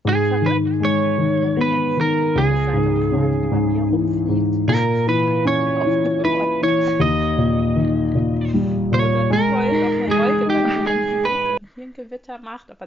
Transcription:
<<
  \new Staff \with { instrumentName = "Lead electric guitar" } { \time 6/8 \key gis \minor \tempo 4. = 52 gis'8 b'8 cis''4 b'8 ais'8 | gis'2 r4 | ais'8 b'8 cis''4 b'8 cis''8 | dis''2 r8 cis''8 |
ais'4 gis'8 g'8 gis'8 b'8 | }
  \new Staff \with { instrumentName = "Grand piano" } { \clef bass \time 6/8 \key gis \minor gis,8 dis8 gis8 dis8 b8 dis8 | cis,8 gis,8 cis8 gis,8 e8 gis,8 | ais,8 e8 cis'8 e8 e'8 e8 | dis,8 ais,8 dis8 ais,8 g8 ais,8 |
gis8 dis'8 gis8 dis'4. | }
>>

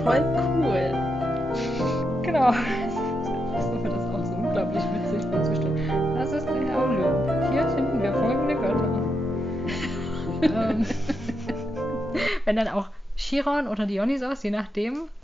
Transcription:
<<
  \new Staff \with { instrumentName = "Grand piano" } { \time 3/4 \key f \mixolydian \tempo 4 = 103 << { e''8 f''8 g''8 g''8 e''8 bes'8 | c''4. g''16 f''16 a''8 g''8 | f''8 d''4 ees''8 f''8 d''8 | ees''4 g''4 ees''8 c''8 |
d''8 e''16 f''16 e''8. d''16 c''8. bes'16 | a'2 r4 | \key g \minor r4. a'8 c''8. d''16 | } \\ { <e' g' bes'>8 f'8 g'8 g'8 e'8 bes8 | <c' ees' a'>4. g'16 f'16 a'8 g'8 | <f' bes' d''>8 <d' f'>4 ees'8 f'8 d'8 | <ees' g' bes'>4 <g' bes'>4 ees'8 c'8 |
<d' g' bes'>8 e'16 f'16 <e' bes'>8. d'16 <c' e'>8. bes16 | <a c' f'>2 r4 | r2 a'4 | } >> }
  \new Staff \with { instrumentName = "Grand piano" } { \clef bass \time 3/4 \key f \mixolydian c,8 c8 e8 c8 e8 c8 | <f,, f,>8 a8 c8 a8 c8 a8 | <bes,, bes,>8 bes,8 f8 bes,8 f8 bes,8 | <ees,, ees,>8 ees8 g8 ees8 g8 ees8 |
c,8 c8 e8 c8 e8 c8 | <f,, f,>8 f8 c8 f8 c8 f8 | \key g \minor g,8 d8 bes8 d'8 d8 bes8 | }
>>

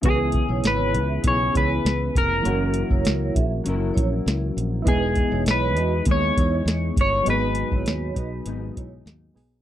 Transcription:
<<
  \new Staff \with { instrumentName = "Clean electric guitar" } { \time 4/4 \key cis \dorian \tempo 4 = 100 gis'4 b'4 cis''8 b'4 ais'8~ | ais'4. r2 r8 | gis'4 b'4 cis''4. cis''8 | b'2. r4 | }
  \new Staff \with { instrumentName = "Vibraphone" } { \time 4/4 \key cis \dorian <e' b'>16 r8 <e' cis''>16 <e' cis''>8 <gis' e''>16 r8. <e' cis''>16 r4 r16 | <cis' ais'>16 r8 <e' cis''>16 <e' cis''>8 <gis' e''>16 r8. <e' cis''>16 r4 r16 | <dis' b'>16 r8 <e' cis''>16 <e' cis''>8 <fis' dis''>16 r8. <e' cis''>16 r4 r16 | <dis' b'>16 r8 <e' cis''>16 <fis' cis''>8 <fis' dis''>16 r8. <e' cis''>16 r4 r16 | }
  \new Staff \with { instrumentName = "Synth keys" } { \time 4/4 \key cis \dorian <e b cis' gis'>2~ <e b cis' gis'>8 <e b cis' gis'>4. | <e ais cis' fis'>1 | <b dis' e' gis'>1 | <fis b dis' gis'>2.~ <fis b dis' gis'>8 <fis b dis' gis'>8 | }
  \new Staff \with { instrumentName = "Clean electric guitar" } { \time 4/4 \key cis \dorian <cis b e' gis'>2 <cis b e' gis'>2 | <fis cis' e' ais'>2 <fis cis' e' ais'>2 | <e gis b dis'>4. <gis b dis'>8 <gis b dis'>2 | <gis, fis b dis'>4. <fis b dis'>8 <gis, fis b dis'>4. <fis b dis'>8 | }
  \new Staff \with { instrumentName = "Fingered electric bass" } { \clef bass \time 4/4 \key cis \dorian cis,8. b,,16 gis,,8 cis,8 b,,8 cis,8 cis,8 f,,8 | fis,,8. fis,,16 cis,8 ais,,8 fis,,8 ais,,8 cis,8 ais,,8 | e,,8. e,,16 b,,8 e,8 dis,8 e,8 e,8 g,,8 | gis,,8. gis,,16 dis,8 b,,8 gis,,8 b,,8 dis,8 b,,8 | }
  \new DrumStaff \with { instrumentName = "Drums" } \drummode { \time 4/4 <hh bd>8 <hh bd>8 <hh sn>8 hh8 <hh bd>8 <hh bd>8 <hh sn>8 <hh bd>8 | hh8 hh16 bd16 <hh sn>8 <hh bd>8 hh8 <hh bd>8 <hh sn>8 hh8 | <hh bd>8 <hh bd>8 <hh sn>8 hh8 <hh bd>8 <hh bd>8 <hh sn>8 <hh bd>8 | hh8 hh16 bd16 <hh sn>8 <hh bd>8 hh8 <hh bd>8 <hh sn>8 <hho sn>8 | }
>>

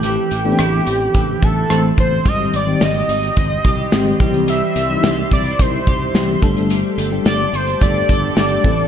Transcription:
<<
  \new Staff \with { instrumentName = "Ambient pad" } { \time 4/4 \key g \mixolydian \tempo 4 = 108 << { r1 | <ees'' g'' c'''>2.~ <ees'' g'' c'''>8 <c'' e'' c'''>8~ | <c'' e'' c'''>2.~ <c'' e'' c'''>8 <d'' g'' d'''>8~ | <d'' g'' d'''>2.~ <d'' g'' d'''>8 <c'' e'' c'''>8 | } \\ { r1 | g1~ | g2.~ g8 a'8~ | a'1 | } >> }
  \new Staff \with { instrumentName = "Analog synth lead" } { \time 4/4 \key g \mixolydian g'2~ g'8 a'8 a'8 c''8 | ees''8 d''8 ees''8 ees''2 r8 | e''4. d''8 c''4. r8 | r4 d''8 c''8 d''4 d''4 | }
  \new Staff \with { instrumentName = "Clean electric guitar" } { \time 4/4 \key g \mixolydian e8 e8 e'8 c'8 e8 e'8 e8 c'8 | g8 c'8 g'8 ees'8 c'8 g'8 c'8 g8 | g8 c'8 g'8 e'8 c'8 g'8 c'8 g8 | g8 a8 a'8 d'8 a8 a'8 a8 e8 | }
  \new Staff \with { instrumentName = "FM electric piano" } { \time 4/4 \key g \mixolydian <e a c' a'>8. <e a b c' d'>2 r16 <e a c' c''>4 | <ees g c' g'>8. <ees g c' g'>2 r16 <ees aes c' g'>8 <e g c' g'>8~ | <e g c' g'>8. <e g c' ees' e'>2 r16 <e g c' g'>8 <g a d' a'>8~ | <g a d' a'>8. <g a d' g'>2 r16 <g a d' g'>8 <e a c' a'>8 | }
  \new Staff \with { instrumentName = "Fretless electric bass" } { \clef bass \time 4/4 \key g \mixolydian a,,8 a,,8 a,,8 a,,8 a,,8 a,,8 a,,8 a,,8 | aes,,8 aes,,8 aes,,8 aes,,8 aes,,8 c,8 aes,,8 c,8~ | c,8 c,8 c,8 c,8 c,8 c,8 c,8 g,,8~ | g,,8 g,,8 g,,8 g,,8 g,,8 g,,8 g,,8 a,,8 | }
  \new DrumStaff \with { instrumentName = "Drums" } \drummode { \time 4/4 hh8 hh8 <hh ss>8 hh8 <hh bd>8 <hh bd>8 <hh ss>8 <hh bd>8 | <hh bd>8 hh8 <hh sn>8 hh16 hh16 <hh bd>8 <hh bd>8 <hh sn>8 <hh bd>16 hh16 | hh8 hh8 <hh sn>8 <hh bd>16 hh16 <hh bd>8 <hh bd>8 <hh sn>8 <hh bd>16 hh16 | hh8 hh8 <hh sn>8 hh16 hh16 <hh bd>8 <hh bd>8 <hh sn>8 <hh bd>8 | }
>>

